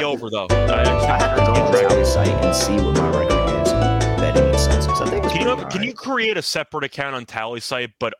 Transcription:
0.49 upright bass G1, steel-string acoustic guitar B2 D3 G3 B3 G4, cuban tres B3, nylon-string guitar D5, high bongo, maracas
0.68 nylon-string guitar E5, high bongo, maracas
0.76 upright bass D2
0.84 steel-string acoustic guitar B2 D3 G3 B3 G4, cuban tres D4, high bongo, maracas
0.93 upright bass G1
1.02 steel-string acoustic guitar G3 B3 G4, nylon-string guitar F#5, high bongo, maracas
1.20 steel-string acoustic guitar D3 G3 B3 G4, cuban tres G4, nylon-string guitar E5, high bongo, maracas
1.37 upright bass G1, cuban tres D4, nylon-string guitar D5, muted steel-string acoustic guitar stroke, high bongo, maracas
1.55 upright bass B1, steel-string acoustic guitar B2 D3 G3 B3 G4, high bongo, low bongo, maracas
1.72 steel-string acoustic guitar G3 B3 G4, cuban tres G4, nylon-string guitar B4, maracas
1.89 upright bass C2, steel-string acoustic guitar C3 E3 G3 D4 E4, nylon-string guitar C5, high bongo, maracas
2.07 cuban tres E4, high bongo, maracas
2.16 upright bass G2
2.24 steel-string acoustic guitar C3 E3 G3 D4 E4, high bongo, maracas
2.33 upright bass C2
2.42 steel-string acoustic guitar G3 D4 E4, cuban tres C4, nylon-string guitar E5, high bongo, maracas
2.60 steel-string acoustic guitar E3 G3 D4 E4, high bongo, maracas
2.77 upright bass C2, cuban tres G4, muted steel-string acoustic guitar stroke, high bongo, maracas
2.94 upright bass E2, steel-string acoustic guitar C3 E3 G3 D4 E4, high bongo, low bongo, maracas
3.12 steel-string acoustic guitar G3 D4 E4, cuban tres C5, maracas
3.30 upright bass A1, steel-string acoustic guitar E3 B3 C4 E4, nylon-string guitar D5, high bongo, maracas
3.47 nylon-string guitar E5, high bongo, maracas
3.56 upright bass E2
3.65 steel-string acoustic guitar E3 B3 C4 E4, cuban tres E4, high bongo, maracas
3.74 upright bass A1
3.81 steel-string acoustic guitar B3 C4 E4, nylon-string guitar F#5, high bongo, maracas
4.00 steel-string acoustic guitar E3 B3 C4 E4, cuban tres A4, high bongo, maracas
4.17 upright bass A1, cuban tres E4, nylon-string guitar E5, muted steel-string acoustic guitar stroke, high bongo, maracas
4.35 upright bass C#2, steel-string acoustic guitar E3 B3 C4 E4, nylon-string guitar C5, high bongo, low bongo, maracas
4.53 steel-string acoustic guitar B3 C4 E4, cuban tres A4, nylon-string guitar D5, maracas
4.70 upright bass D2, steel-string acoustic guitar D3 F#3 A3 D4 E4, high bongo, maracas
4.88 cuban tres F#4, high bongo, maracas
4.96 upright bass A1
5.05 steel-string acoustic guitar D3 F#3 A3 D4 E4, high bongo, maracas
5.14 upright bass D2
5.23 steel-string acoustic guitar A3 D4 E4, cuban tres D4, high bongo, maracas
5.40 steel-string acoustic guitar F#3 A3 D4 E4, low bongo, maracas
5.58 upright bass D2, cuban tres A4, muted steel-string acoustic guitar stroke, low bongo, maracas
5.75 upright bass A1, steel-string acoustic guitar D3 F#3 A3 D4 E4, low bongo, maracas
5.93 steel-string acoustic guitar A3 D4 E4, cuban tres D5, low bongo, maracas

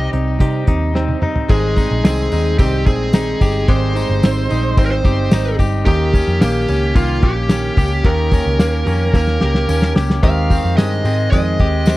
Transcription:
Already playing: steel-string acoustic guitar C3 G3 C4 D#4, clean electric guitar C3 D#4 G4
0.11 picked electric bass C2, steel-string acoustic guitar G3 C4 D#4, closed hi-hat
0.39 steel-string acoustic guitar C3 G3 C4 D#4, picked electric bass C3, clean electric guitar G4, kick, closed hi-hat
0.66 picked electric bass D#2, steel-string acoustic guitar G3 C4 D#4, kick, closed hi-hat
0.93 steel-string acoustic guitar C3 G3 C4 D#4, snare
1.08 high tom
1.21 steel-string acoustic guitar G3 C4 D#4, mid tom
1.36 floor tom
1.49 picked electric bass G#1, steel-string acoustic guitar G#2 D#3 G3 C4 D#4, clean electric guitar G#3, lead electric guitar G#4, kick, crash, tambourine
1.76 steel-string acoustic guitar G3 C4 D#4, kick, ride, tambourine
1.91 picked electric bass A#1
2.02 picked electric bass C2, steel-string acoustic guitar D#3 G3 C4 D#4, lead electric guitar G#4, snare, ride, tambourine
2.30 picked electric bass D#2, steel-string acoustic guitar G3 C4 D#4, ride, tambourine
2.58 picked electric bass C2, steel-string acoustic guitar G#2 D#3 G3 C4 D#4, lead electric guitar G4, kick, ride, tambourine
2.86 picked electric bass A#1, steel-string acoustic guitar G3 C4 D#4, lead electric guitar G#4, kick, ride, tambourine
3.13 steel-string acoustic guitar D#3 G3 C4 D#4, snare, ride, tambourine
3.40 picked electric bass G1, steel-string acoustic guitar G3 C4 D#4, clean electric guitar G4, kick, ride, tambourine
3.68 picked electric bass G#1, steel-string acoustic guitar G#2 D#3 G3 C4 D#4, clean electric guitar G#3 G4, lead electric guitar C5, kick, ride, tambourine
3.95 steel-string acoustic guitar G3 C4 D#4, ride, tambourine
4.09 picked electric bass G1
4.22 picked electric bass G#1, steel-string acoustic guitar D#3 G3 C4 D#4, snare, ride, tambourine
4.49 picked electric bass A#1, steel-string acoustic guitar G3 C4 D#4, ride, tambourine
4.77 picked electric bass G#1, steel-string acoustic guitar G#2 D#3 G3 C4 D#4, lead electric guitar C5, kick, ride, tambourine
4.86 lead electric guitar A#4
4.91 lead electric guitar C5
5.04 picked electric bass G1, steel-string acoustic guitar G3 C4 D#4, clean electric guitar G4, kick, ride, tambourine
5.31 picked electric bass G#1, steel-string acoustic guitar D#3 G3 C4 D#4, snare, ride, tambourine
5.59 picked electric bass G1, steel-string acoustic guitar G3 C4 D#4, clean electric guitar G4, kick, ride, tambourine
5.85 picked electric bass D#2, steel-string acoustic guitar D#3 A#3 C#4 G4, lead electric guitar G4, kick, ride, tambourine
6.13 steel-string acoustic guitar A#3 C#4 G4, kick, ride, tambourine
6.28 picked electric bass F2
6.40 picked electric bass A#1, steel-string acoustic guitar D#3 A#3 C#4 G4, lead electric guitar G4, snare, ride, tambourine
6.67 picked electric bass C#2, steel-string acoustic guitar A#3 C#4 G4, ride, tambourine
6.95 picked electric bass C2, steel-string acoustic guitar D#3 A#3 C#4 G4, lead electric guitar F4, kick, ride, tambourine
7.22 picked electric bass A#1, steel-string acoustic guitar A#3 C#4 G4, lead electric guitar G4, kick, ride
7.49 steel-string acoustic guitar D#3 A#3 C#4 G4, snare, ride, tambourine
7.76 picked electric bass C#2, steel-string acoustic guitar A#3 C#4 G4, kick, ride, tambourine
8.04 picked electric bass D#2, steel-string acoustic guitar D#3 A#3 C#4 G4, lead electric guitar A#4, kick, ride
8.31 steel-string acoustic guitar A#3 C#4 G4, kick, ride, tambourine
8.46 picked electric bass C#2
8.58 picked electric bass D#2, steel-string acoustic guitar D#3 A#3 C#4 G4, snare, ride, tambourine
8.85 picked electric bass F2, steel-string acoustic guitar A#3 C#4 G4, ride, tambourine
9.13 picked electric bass D#2, steel-string acoustic guitar D#3 A#3 C#4 G4, lead electric guitar A#4, kick, snare, tambourine
9.27 snare
9.39 picked electric bass C#2, steel-string acoustic guitar A#3 C#4 G4, snare
9.55 snare
9.67 picked electric bass D#2, steel-string acoustic guitar D#3 A#3 C#4 G4, tambourine
9.82 snare
9.95 picked electric bass C#2, steel-string acoustic guitar A#3 C#4 G4, snare, tambourine
10.10 snare
10.23 picked electric bass D#2, steel-string acoustic guitar D#3 G#3 C4 G4, lead electric guitar F5, kick, hi-hat pedal, ride, tambourine
10.50 steel-string acoustic guitar G#3 C4 G4, kick, ride, tambourine
10.64 picked electric bass F2
10.77 picked electric bass G2, steel-string acoustic guitar D#3 G#3 C4 G4, lead electric guitar D#5, snare, ride, tambourine
11.04 picked electric bass G#2, steel-string acoustic guitar G#3 C4 G4, ride, tambourine
11.31 picked electric bass F2, steel-string acoustic guitar D#3 G#3 C4 G4, lead electric guitar D#5, kick, ride, tambourine
11.59 picked electric bass D#2, steel-string acoustic guitar G#3 C4 G4, kick, ride
11.86 steel-string acoustic guitar D#3 G#3 C4, snare, ride, tambourine
11.90 steel-string acoustic guitar G4

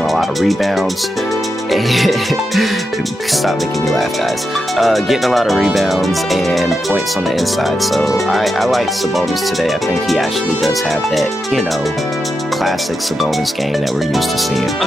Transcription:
Already playing: grand piano G2 A3 B3 D4, string section G3 A4 B4, trumpet section B4
0.09 shaker
0.23 clean electric guitar G5, shaker
0.35 clean electric guitar B4, shaker
0.50 shaker
0.63 shaker
0.77 clean electric guitar G4, shaker
0.90 shaker
1.04 clean electric guitar G4, shaker
1.16 grand piano A2 C4 E4 G4, string section A3 G4, trumpet section A4, clean electric guitar A4, shaker
1.31 clean electric guitar A4, shaker
1.44 shaker
1.58 shaker
1.71 trumpet section G4, clean electric guitar G4, shaker
1.85 clean electric guitar A4, shaker
1.98 clean electric guitar A4, shaker
2.12 shaker
2.25 trumpet section C5, shaker
2.39 clean electric guitar A5, shaker
2.52 trumpet section B4, clean electric guitar C5, shaker
2.66 shaker
2.79 shaker
2.93 clean electric guitar A4, shaker
3.06 shaker
3.20 clean electric guitar A4, shaker
3.32 grand piano D3 A3 C4 E4 F#4, string section D3 C4 E4 F#4, trumpet section A4, clean electric guitar D5, shaker
3.47 clean electric guitar D5, shaker
3.60 shaker
3.74 shaker
3.87 clean electric guitar C5, shaker
4.01 clean electric guitar D5, shaker
4.14 clean electric guitar D5, shaker
4.28 shaker
4.41 trumpet section A4, shaker
4.55 clean electric guitar D6, shaker
4.68 clean electric guitar F#5, shaker
4.82 shaker
4.95 trumpet section F#4, shaker
5.09 clean electric guitar D5, shaker
5.22 shaker
5.36 clean electric guitar D5, shaker
5.48 grand piano E2 G3 B3 D4 F#5, string section E3 G3 D4, clean electric guitar E4, trumpet section A4, shaker
5.63 clean electric guitar E4, shaker
5.76 shaker
5.91 shaker
6.03 clean electric guitar D4, trumpet section G4, shaker
6.17 clean electric guitar E4, shaker
6.30 clean electric guitar E4, shaker
6.44 shaker
6.57 trumpet section C5, shaker
6.71 clean electric guitar E5, shaker
6.84 clean electric guitar G4, trumpet section B4, shaker
6.99 shaker
7.11 shaker
7.26 clean electric guitar E4, shaker
7.37 grand piano G2 A3 B3 D4, string section G3 A4 B4, shaker
7.53 clean electric guitar G4, shaker
7.65 clean electric guitar G4, trumpet section A4, shaker
7.80 clean electric guitar G4, shaker
7.92 shaker
8.07 shaker
8.19 clean electric guitar F#4, shaker
8.34 clean electric guitar G4, shaker
8.46 clean electric guitar G4, shaker
8.61 shaker
8.67 trumpet section A4
8.74 trumpet section G4, shaker
8.88 clean electric guitar G5, shaker
9.01 clean electric guitar G4, shaker
9.15 clean electric guitar D5, shaker
9.28 clean electric guitar D4, trumpet section F#4, shaker
9.42 clean electric guitar G4, shaker
9.55 shaker
9.69 clean electric guitar D5, shaker
9.80 grand piano A2 C4 E4 G4, string section A3 G4, trumpet section G4, clean electric guitar A4, shaker
9.96 clean electric guitar A4, shaker
10.09 shaker
10.23 trumpet section A4, shaker
10.36 clean electric guitar G4, shaker
10.50 clean electric guitar A4, shaker
10.62 clean electric guitar A4, trumpet section B4, shaker
10.77 shaker
10.90 trumpet section A4, shaker
11.04 clean electric guitar A5, shaker
11.17 clean electric guitar C5, shaker
11.31 shaker
11.44 trumpet section G4, shaker
11.58 clean electric guitar A4, shaker
11.71 trumpet section E4, shaker
11.85 clean electric guitar A4, shaker
11.97 grand piano D3 A3 C4 E4 F#4, string section D3 C4 E4, clean electric guitar D5, shaker
12.12 clean electric guitar D5, shaker
12.25 shaker
12.39 shaker
12.52 clean electric guitar C5, shaker
12.66 clean electric guitar D5, shaker
12.79 clean electric guitar D5, shaker
12.93 shaker
13.06 shaker
13.20 clean electric guitar D6, shaker
13.33 clean electric guitar F#5, shaker
13.47 shaker
13.60 shaker
13.74 clean electric guitar D5, shaker
13.87 shaker
14.01 clean electric guitar D5, shaker
14.13 grand piano E2 G3 B3 D4 F#5, string section E3 G3 D4, clean electric guitar E4, trumpet section A4, shaker
14.28 clean electric guitar E4, shaker
14.41 shaker
14.55 shaker
14.68 clean electric guitar D4, trumpet section G4, shaker
14.82 clean electric guitar E4, shaker

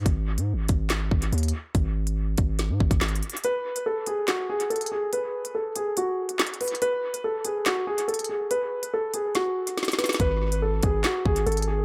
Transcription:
0.06 808-style bass G#1, kick, closed hi-hat
0.37 808-style bass G#2, closed hi-hat
0.53 808-style bass G#1
0.68 808-style bass G#1, kick, closed hi-hat
0.90 snare, clap, closed hi-hat
1.11 808-style bass G#1, kick
1.22 closed hi-hat
1.33 808-style bass D#2, closed hi-hat
1.38 closed hi-hat
1.43 closed hi-hat
1.48 closed hi-hat
1.75 808-style bass G#1, kick, closed hi-hat
2.07 closed hi-hat
2.38 808-style bass G#1, kick, closed hi-hat
2.59 snare, closed hi-hat
2.70 808-style bass G#2
2.80 808-style bass G#1, kick
2.91 808-style bass G#1, kick, closed hi-hat
3.01 808-style bass G#1, snare, clap, closed hi-hat
3.08 closed hi-hat
3.15 closed hi-hat
3.23 closed hi-hat
3.30 closed hi-hat
3.37 closed hi-hat
3.44 grand piano B4, closed hi-hat
3.76 closed hi-hat
3.86 grand piano A4
4.06 grand piano G#4, closed hi-hat
4.28 grand piano F#4, snare, clap, closed hi-hat
4.50 grand piano G#4
4.60 closed hi-hat
4.70 grand piano A4, closed hi-hat
4.76 closed hi-hat
4.81 closed hi-hat
4.86 closed hi-hat
4.92 grand piano G#4
5.13 grand piano B4, closed hi-hat
5.45 closed hi-hat
5.55 grand piano A4
5.76 grand piano G#4, closed hi-hat
5.97 grand piano F#4, closed hi-hat
6.29 closed hi-hat
6.40 snare, clap, closed hi-hat
6.47 closed hi-hat
6.54 closed hi-hat
6.61 grand piano B4, closed hi-hat, open hi-hat
6.68 closed hi-hat
6.75 closed hi-hat
6.82 grand piano B4, closed hi-hat
7.14 closed hi-hat
7.24 grand piano A4
7.45 grand piano G#4, closed hi-hat
7.66 grand piano F#4, snare, clap, closed hi-hat
7.87 grand piano G#4
7.98 closed hi-hat
8.08 grand piano A4, closed hi-hat
8.14 closed hi-hat
8.19 closed hi-hat
8.24 closed hi-hat
8.29 grand piano G#4
8.51 grand piano B4, closed hi-hat
8.83 closed hi-hat
8.94 grand piano A4
9.14 grand piano G#4, closed hi-hat
9.35 grand piano F#4, snare, closed hi-hat
9.67 closed hi-hat
9.78 snare, closed hi-hat
9.83 snare, closed hi-hat
9.88 snare, closed hi-hat
9.93 snare
9.99 grand piano B4, snare, closed hi-hat
10.04 snare, closed hi-hat
10.09 snare, closed hi-hat
10.14 snare
10.20 808-style bass G#1, grand piano B4, kick, closed hi-hat
10.52 closed hi-hat
10.62 grand piano A4
10.83 808-style bass G#1, grand piano G#4, kick, closed hi-hat
11.04 grand piano F#4, snare, clap, closed hi-hat
11.26 808-style bass G#1, grand piano G#4, kick
11.36 closed hi-hat
11.46 808-style bass G#1, grand piano A4, closed hi-hat
11.52 closed hi-hat
11.57 closed hi-hat
11.62 closed hi-hat
11.68 grand piano G#4

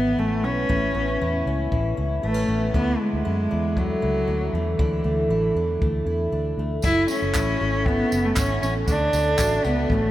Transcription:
Already playing: fingered electric bass G#1, twelve-string acoustic guitar A2 E3 B3 C#4 E4, cello B3
0.18 fingered electric bass A1, cello A3, twelve-string acoustic guitar C#4
0.43 fingered electric bass B1, twelve-string acoustic guitar B3, cello C#4
0.69 fingered electric bass A1, twelve-string acoustic guitar A2 E4, kick
0.95 fingered electric bass A1, twelve-string acoustic guitar B3
1.21 fingered electric bass E2, twelve-string acoustic guitar E4
1.46 fingered electric bass C#2, twelve-string acoustic guitar C#4
1.72 fingered electric bass A1, twelve-string acoustic guitar E3, kick
1.97 fingered electric bass C#2, twelve-string acoustic guitar E4
2.23 fingered electric bass A1, cello A3, twelve-string acoustic guitar B3
2.34 twelve-string acoustic guitar C#4
2.48 fingered electric bass A1, twelve-string acoustic guitar B3
2.73 fingered electric bass D2, twelve-string acoustic guitar D3 E4, cello B3, kick
3.00 cello G#3
3.13 fingered electric bass D2
3.25 fingered electric bass F#2, twelve-string acoustic guitar E4
3.51 fingered electric bass E2, twelve-string acoustic guitar D4
3.77 cello F#3, twelve-string acoustic guitar A3, kick
4.02 fingered electric bass C#2, twelve-string acoustic guitar E4
4.27 fingered electric bass D2, twelve-string acoustic guitar D4
4.53 fingered electric bass E2, cello E3, twelve-string acoustic guitar A3
4.79 fingered electric bass D2, twelve-string acoustic guitar D3 E4, kick
5.04 fingered electric bass D2, twelve-string acoustic guitar A3
5.29 fingered electric bass A1, twelve-string acoustic guitar E4
5.55 fingered electric bass E2, twelve-string acoustic guitar D4
5.82 fingered electric bass D2, twelve-string acoustic guitar A3, kick
6.06 fingered electric bass E2, twelve-string acoustic guitar E4
6.32 fingered electric bass D2, twelve-string acoustic guitar D4
6.58 fingered electric bass D2, twelve-string acoustic guitar A3
6.82 fingered electric bass F#1, twelve-string acoustic guitar F#3, cello E4, kick, crash, tambourine
7.08 twelve-string acoustic guitar A3, cello C#4, tambourine
7.22 fingered electric bass F#1
7.34 fingered electric bass A1, twelve-string acoustic guitar E4, kick, clap, tambourine
7.61 fingered electric bass G#1, twelve-string acoustic guitar A3
7.86 cello B3, twelve-string acoustic guitar C#4, kick
8.12 fingered electric bass F#1, twelve-string acoustic guitar E4, tambourine
8.25 cello A3
8.36 fingered electric bass G#1, cello C#4, twelve-string acoustic guitar C#4, kick, clap, tambourine
8.62 fingered electric bass A1, twelve-string acoustic guitar A3, cello C#4, tambourine
8.88 fingered electric bass D2, twelve-string acoustic guitar D3, cello D4, kick, tambourine
9.13 fingered electric bass D2, twelve-string acoustic guitar A3, tambourine
9.38 fingered electric bass A1, twelve-string acoustic guitar F#4, kick, clap, tambourine
9.64 fingered electric bass C#2, twelve-string acoustic guitar A3, cello B3, tambourine
9.90 fingered electric bass A1, cello A3, twelve-string acoustic guitar C#4, kick

